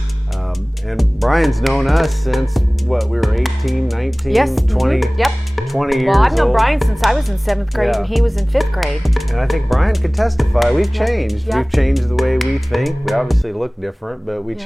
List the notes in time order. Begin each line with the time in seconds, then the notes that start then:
Already playing: G#1
0.10 closed hi-hat
0.32 closed hi-hat
0.55 closed hi-hat
0.77 closed hi-hat
0.99 G#1, kick, closed hi-hat
1.22 closed hi-hat
1.44 cross-stick, closed hi-hat
1.66 finger snap, closed hi-hat
1.89 G#1, kick, closed hi-hat
1.96 cross-stick, closed hi-hat
2.04 closed hi-hat
2.11 closed hi-hat
2.33 cross-stick, closed hi-hat
2.56 C#2, kick, closed hi-hat
2.79 closed hi-hat
3.01 closed hi-hat
3.23 C#2, kick, cross-stick, closed hi-hat
3.46 finger snap, closed hi-hat
3.68 closed hi-hat
3.91 closed hi-hat
4.13 closed hi-hat
4.35 closed hi-hat
4.57 C#2, kick, closed hi-hat
4.80 closed hi-hat
5.02 cross-stick, closed hi-hat
5.25 finger snap, closed hi-hat
5.47 closed hi-hat
5.58 C#3, cross-stick
5.70 closed hi-hat
5.92 cross-stick, closed hi-hat
6.14 G#1, kick, closed hi-hat
6.37 closed hi-hat
6.59 closed hi-hat
6.81 G#1, kick, cross-stick, closed hi-hat
7.04 finger snap, closed hi-hat
7.26 closed hi-hat
7.49 closed hi-hat
7.71 closed hi-hat
7.94 closed hi-hat
8.16 G#1, kick, closed hi-hat
8.38 closed hi-hat
8.61 cross-stick, closed hi-hat
8.83 finger snap, closed hi-hat
9.05 G#1, kick, closed hi-hat
9.13 cross-stick, closed hi-hat
9.20 closed hi-hat
9.28 closed hi-hat
9.50 cross-stick, closed hi-hat
9.72 C#2, kick, closed hi-hat
9.95 closed hi-hat
10.17 closed hi-hat
10.39 C#2, kick, cross-stick, closed hi-hat
10.62 finger snap, closed hi-hat
10.84 closed hi-hat
11.07 closed hi-hat
11.29 closed hi-hat
11.52 closed hi-hat
11.74 C#2, kick, closed hi-hat
11.96 closed hi-hat
12.19 cross-stick, closed hi-hat
12.41 finger snap, closed hi-hat
12.63 closed hi-hat
12.74 C#3, cross-stick
12.86 closed hi-hat
13.08 cross-stick, closed hi-hat
13.31 G#1, kick, closed hi-hat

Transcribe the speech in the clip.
Um, and Brian's known us since what we were 18, 19, Yes, 20, mhm, yep. 20 years Well, I've known old. Brian since I was in seventh grade Yeah. and he was in fifth grade. And I think Brian could testify. We've changed. Yeah. We've changed the way we think. We obviously look different, but we Yeah.